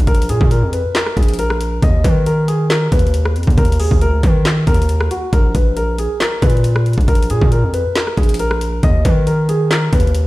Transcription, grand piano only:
0, 0, Header, 1, 2, 480
1, 0, Start_track
1, 0, Tempo, 437956
1, 80, Time_signature, 4, 2, 24, 8
1, 11248, End_track
2, 0, Start_track
2, 0, Title_t, "Grand piano"
2, 0, Program_c, 0, 0
2, 79, Note_on_c, 0, 70, 91
2, 284, Note_off_c, 0, 70, 0
2, 323, Note_on_c, 0, 68, 86
2, 527, Note_off_c, 0, 68, 0
2, 561, Note_on_c, 0, 70, 80
2, 766, Note_off_c, 0, 70, 0
2, 798, Note_on_c, 0, 71, 79
2, 1004, Note_off_c, 0, 71, 0
2, 1039, Note_on_c, 0, 70, 87
2, 1245, Note_off_c, 0, 70, 0
2, 1280, Note_on_c, 0, 68, 70
2, 1486, Note_off_c, 0, 68, 0
2, 1523, Note_on_c, 0, 70, 93
2, 1972, Note_off_c, 0, 70, 0
2, 2003, Note_on_c, 0, 75, 91
2, 2207, Note_off_c, 0, 75, 0
2, 2237, Note_on_c, 0, 71, 84
2, 2443, Note_off_c, 0, 71, 0
2, 2480, Note_on_c, 0, 70, 85
2, 2685, Note_off_c, 0, 70, 0
2, 2717, Note_on_c, 0, 68, 84
2, 2924, Note_off_c, 0, 68, 0
2, 2960, Note_on_c, 0, 70, 88
2, 3165, Note_off_c, 0, 70, 0
2, 3202, Note_on_c, 0, 71, 80
2, 3878, Note_off_c, 0, 71, 0
2, 3919, Note_on_c, 0, 70, 91
2, 4125, Note_off_c, 0, 70, 0
2, 4158, Note_on_c, 0, 68, 84
2, 4364, Note_off_c, 0, 68, 0
2, 4402, Note_on_c, 0, 70, 89
2, 4606, Note_off_c, 0, 70, 0
2, 4641, Note_on_c, 0, 71, 77
2, 4846, Note_off_c, 0, 71, 0
2, 5121, Note_on_c, 0, 70, 87
2, 5571, Note_off_c, 0, 70, 0
2, 5599, Note_on_c, 0, 66, 78
2, 5805, Note_off_c, 0, 66, 0
2, 5840, Note_on_c, 0, 70, 84
2, 6045, Note_off_c, 0, 70, 0
2, 6081, Note_on_c, 0, 71, 75
2, 6286, Note_off_c, 0, 71, 0
2, 6318, Note_on_c, 0, 70, 87
2, 6524, Note_off_c, 0, 70, 0
2, 6560, Note_on_c, 0, 68, 76
2, 6765, Note_off_c, 0, 68, 0
2, 6801, Note_on_c, 0, 70, 83
2, 7006, Note_off_c, 0, 70, 0
2, 7040, Note_on_c, 0, 71, 88
2, 7717, Note_off_c, 0, 71, 0
2, 7758, Note_on_c, 0, 70, 90
2, 7964, Note_off_c, 0, 70, 0
2, 8004, Note_on_c, 0, 68, 85
2, 8208, Note_off_c, 0, 68, 0
2, 8241, Note_on_c, 0, 70, 82
2, 8446, Note_off_c, 0, 70, 0
2, 8477, Note_on_c, 0, 71, 80
2, 8684, Note_off_c, 0, 71, 0
2, 8720, Note_on_c, 0, 70, 82
2, 8925, Note_off_c, 0, 70, 0
2, 8960, Note_on_c, 0, 68, 70
2, 9165, Note_off_c, 0, 68, 0
2, 9203, Note_on_c, 0, 70, 94
2, 9652, Note_off_c, 0, 70, 0
2, 9683, Note_on_c, 0, 75, 96
2, 9887, Note_off_c, 0, 75, 0
2, 9918, Note_on_c, 0, 71, 84
2, 10124, Note_off_c, 0, 71, 0
2, 10160, Note_on_c, 0, 70, 84
2, 10365, Note_off_c, 0, 70, 0
2, 10399, Note_on_c, 0, 68, 81
2, 10604, Note_off_c, 0, 68, 0
2, 10641, Note_on_c, 0, 70, 86
2, 10846, Note_off_c, 0, 70, 0
2, 10881, Note_on_c, 0, 71, 85
2, 11248, Note_off_c, 0, 71, 0
2, 11248, End_track
0, 0, End_of_file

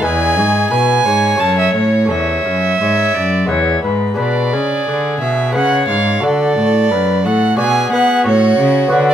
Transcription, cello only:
0, 0, Header, 1, 2, 480
1, 0, Start_track
1, 0, Tempo, 675676
1, 33, Time_signature, 3, 2, 24, 8
1, 994, Tempo, 695249
1, 3394, Tempo, 673401
1, 6430, End_track
2, 0, Start_track
2, 0, Title_t, "Cello"
2, 0, Program_c, 0, 42
2, 32, Note_on_c, 0, 40, 63
2, 272, Note_on_c, 0, 44, 61
2, 282, Note_off_c, 0, 40, 0
2, 512, Note_off_c, 0, 44, 0
2, 519, Note_on_c, 0, 47, 53
2, 751, Note_off_c, 0, 47, 0
2, 759, Note_on_c, 0, 44, 55
2, 993, Note_off_c, 0, 44, 0
2, 997, Note_on_c, 0, 42, 60
2, 1229, Note_off_c, 0, 42, 0
2, 1235, Note_on_c, 0, 45, 52
2, 1477, Note_on_c, 0, 40, 54
2, 1487, Note_off_c, 0, 45, 0
2, 1722, Note_off_c, 0, 40, 0
2, 1727, Note_on_c, 0, 42, 52
2, 1964, Note_off_c, 0, 42, 0
2, 1970, Note_on_c, 0, 44, 47
2, 2204, Note_off_c, 0, 44, 0
2, 2212, Note_on_c, 0, 42, 53
2, 2441, Note_off_c, 0, 42, 0
2, 2445, Note_on_c, 0, 40, 56
2, 2680, Note_off_c, 0, 40, 0
2, 2684, Note_on_c, 0, 44, 53
2, 2918, Note_off_c, 0, 44, 0
2, 2927, Note_on_c, 0, 47, 52
2, 3163, Note_on_c, 0, 49, 50
2, 3173, Note_off_c, 0, 47, 0
2, 3394, Note_off_c, 0, 49, 0
2, 3399, Note_on_c, 0, 50, 49
2, 3630, Note_off_c, 0, 50, 0
2, 3634, Note_on_c, 0, 47, 49
2, 3878, Note_on_c, 0, 49, 54
2, 3888, Note_off_c, 0, 47, 0
2, 4121, Note_off_c, 0, 49, 0
2, 4124, Note_on_c, 0, 44, 54
2, 4359, Note_off_c, 0, 44, 0
2, 4363, Note_on_c, 0, 50, 58
2, 4599, Note_off_c, 0, 50, 0
2, 4603, Note_on_c, 0, 45, 51
2, 4849, Note_on_c, 0, 42, 54
2, 4860, Note_off_c, 0, 45, 0
2, 5093, Note_on_c, 0, 45, 54
2, 5104, Note_off_c, 0, 42, 0
2, 5323, Note_off_c, 0, 45, 0
2, 5327, Note_on_c, 0, 47, 64
2, 5562, Note_off_c, 0, 47, 0
2, 5566, Note_on_c, 0, 59, 60
2, 5802, Note_on_c, 0, 45, 64
2, 5812, Note_off_c, 0, 59, 0
2, 6033, Note_off_c, 0, 45, 0
2, 6038, Note_on_c, 0, 49, 61
2, 6267, Note_off_c, 0, 49, 0
2, 6271, Note_on_c, 0, 50, 65
2, 6430, Note_off_c, 0, 50, 0
2, 6430, End_track
0, 0, End_of_file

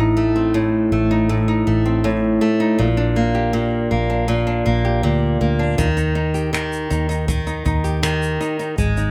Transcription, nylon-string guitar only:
0, 0, Header, 1, 2, 480
1, 0, Start_track
1, 0, Key_signature, -3, "major"
1, 0, Tempo, 749064
1, 1790, Time_signature, 4, 2, 24, 8
1, 5831, End_track
2, 0, Start_track
2, 0, Title_t, "Nylon-string guitar"
2, 0, Program_c, 0, 24
2, 0, Note_on_c, 0, 45, 83
2, 0, Note_on_c, 0, 60, 50
2, 0, Note_on_c, 0, 63, 54
2, 107, Note_on_c, 0, 57, 55
2, 226, Note_off_c, 0, 60, 0
2, 228, Note_on_c, 0, 60, 53
2, 340, Note_off_c, 0, 45, 0
2, 347, Note_on_c, 0, 45, 63
2, 582, Note_off_c, 0, 57, 0
2, 590, Note_on_c, 0, 57, 54
2, 702, Note_off_c, 0, 63, 0
2, 710, Note_on_c, 0, 63, 56
2, 821, Note_off_c, 0, 45, 0
2, 829, Note_on_c, 0, 45, 69
2, 941, Note_off_c, 0, 63, 0
2, 948, Note_on_c, 0, 63, 49
2, 1062, Note_off_c, 0, 57, 0
2, 1069, Note_on_c, 0, 57, 57
2, 1181, Note_off_c, 0, 60, 0
2, 1189, Note_on_c, 0, 60, 48
2, 1301, Note_off_c, 0, 45, 0
2, 1308, Note_on_c, 0, 45, 70
2, 1538, Note_off_c, 0, 57, 0
2, 1546, Note_on_c, 0, 57, 58
2, 1658, Note_off_c, 0, 63, 0
2, 1666, Note_on_c, 0, 63, 55
2, 1785, Note_on_c, 0, 46, 75
2, 1789, Note_off_c, 0, 45, 0
2, 1836, Note_off_c, 0, 57, 0
2, 1836, Note_off_c, 0, 63, 0
2, 1838, Note_off_c, 0, 60, 0
2, 1904, Note_on_c, 0, 62, 55
2, 2026, Note_on_c, 0, 58, 54
2, 2145, Note_on_c, 0, 67, 51
2, 2256, Note_off_c, 0, 46, 0
2, 2263, Note_on_c, 0, 46, 69
2, 2503, Note_off_c, 0, 58, 0
2, 2505, Note_on_c, 0, 58, 51
2, 2617, Note_off_c, 0, 62, 0
2, 2625, Note_on_c, 0, 62, 52
2, 2735, Note_off_c, 0, 46, 0
2, 2743, Note_on_c, 0, 46, 75
2, 2855, Note_off_c, 0, 62, 0
2, 2863, Note_on_c, 0, 62, 50
2, 2981, Note_off_c, 0, 58, 0
2, 2984, Note_on_c, 0, 58, 59
2, 3104, Note_off_c, 0, 67, 0
2, 3106, Note_on_c, 0, 67, 51
2, 3217, Note_off_c, 0, 46, 0
2, 3225, Note_on_c, 0, 46, 69
2, 3463, Note_off_c, 0, 58, 0
2, 3466, Note_on_c, 0, 58, 55
2, 3576, Note_off_c, 0, 62, 0
2, 3584, Note_on_c, 0, 62, 56
2, 3702, Note_off_c, 0, 58, 0
2, 3705, Note_on_c, 0, 51, 73
2, 3755, Note_off_c, 0, 62, 0
2, 3756, Note_off_c, 0, 46, 0
2, 3824, Note_on_c, 0, 63, 53
2, 3940, Note_off_c, 0, 63, 0
2, 3942, Note_on_c, 0, 63, 55
2, 4061, Note_off_c, 0, 67, 0
2, 4064, Note_on_c, 0, 67, 51
2, 4181, Note_off_c, 0, 51, 0
2, 4184, Note_on_c, 0, 51, 69
2, 4422, Note_off_c, 0, 63, 0
2, 4424, Note_on_c, 0, 63, 58
2, 4540, Note_off_c, 0, 63, 0
2, 4543, Note_on_c, 0, 63, 52
2, 4663, Note_off_c, 0, 51, 0
2, 4666, Note_on_c, 0, 51, 70
2, 4783, Note_off_c, 0, 63, 0
2, 4786, Note_on_c, 0, 63, 52
2, 4903, Note_off_c, 0, 63, 0
2, 4906, Note_on_c, 0, 63, 57
2, 5017, Note_off_c, 0, 67, 0
2, 5024, Note_on_c, 0, 67, 47
2, 5142, Note_off_c, 0, 51, 0
2, 5145, Note_on_c, 0, 51, 74
2, 5384, Note_off_c, 0, 63, 0
2, 5386, Note_on_c, 0, 63, 56
2, 5504, Note_off_c, 0, 63, 0
2, 5507, Note_on_c, 0, 63, 49
2, 5624, Note_off_c, 0, 51, 0
2, 5627, Note_on_c, 0, 56, 75
2, 5676, Note_off_c, 0, 67, 0
2, 5748, Note_off_c, 0, 63, 0
2, 5750, Note_on_c, 0, 63, 50
2, 5831, Note_off_c, 0, 56, 0
2, 5831, Note_off_c, 0, 63, 0
2, 5831, End_track
0, 0, End_of_file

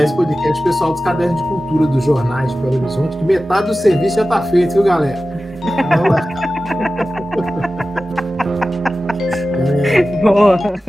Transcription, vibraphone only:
0, 0, Header, 1, 2, 480
1, 0, Start_track
1, 0, Time_signature, 4, 2, 24, 8
1, 0, Tempo, 705882
1, 7269, End_track
2, 0, Start_track
2, 0, Title_t, "Vibraphone"
2, 0, Program_c, 0, 11
2, 23, Note_on_c, 0, 80, 88
2, 218, Note_on_c, 0, 81, 69
2, 220, Note_off_c, 0, 80, 0
2, 246, Note_off_c, 0, 81, 0
2, 256, Note_on_c, 0, 82, 90
2, 1660, Note_off_c, 0, 82, 0
2, 2415, Note_on_c, 0, 75, 94
2, 2653, Note_on_c, 0, 77, 91
2, 2654, Note_off_c, 0, 75, 0
2, 3579, Note_off_c, 0, 77, 0
2, 3820, Note_on_c, 0, 82, 84
2, 3848, Note_off_c, 0, 82, 0
2, 3856, Note_on_c, 0, 81, 108
2, 4324, Note_off_c, 0, 81, 0
2, 4332, Note_on_c, 0, 81, 102
2, 5498, Note_off_c, 0, 81, 0
2, 6255, Note_on_c, 0, 72, 87
2, 6470, Note_off_c, 0, 72, 0
2, 6494, Note_on_c, 0, 72, 72
2, 6726, Note_on_c, 0, 75, 90
2, 6733, Note_off_c, 0, 72, 0
2, 6871, Note_off_c, 0, 75, 0
2, 6890, Note_on_c, 0, 75, 81
2, 7048, Note_on_c, 0, 77, 91
2, 7049, Note_off_c, 0, 75, 0
2, 7193, Note_off_c, 0, 77, 0
2, 7211, Note_on_c, 0, 80, 101
2, 7269, Note_off_c, 0, 80, 0
2, 7269, End_track
0, 0, End_of_file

